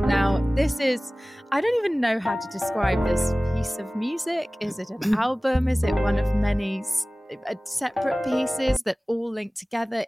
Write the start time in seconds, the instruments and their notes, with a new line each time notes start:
0.00 felt piano G#3 C4
0.06 fingered electric bass A#1, felt piano D4
0.12 felt piano A#4
2.25 felt piano F5 A#5
2.62 felt piano D5 G5
2.83 fingered electric bass C2, felt piano C5 F5
2.92 felt piano A3
2.97 fingered electric bass F1, felt piano D#4
3.01 felt piano F4
3.06 felt piano C5
5.55 fingered electric bass D#2
5.83 felt piano G#3
5.88 fingered electric bass G#1, felt piano D#4
5.92 felt piano G4
5.97 felt piano C5
7.96 felt piano D5 G5
8.11 felt piano C5 F5
8.32 felt piano A#4 D#5
8.67 fingered electric bass G1, felt piano G4 C5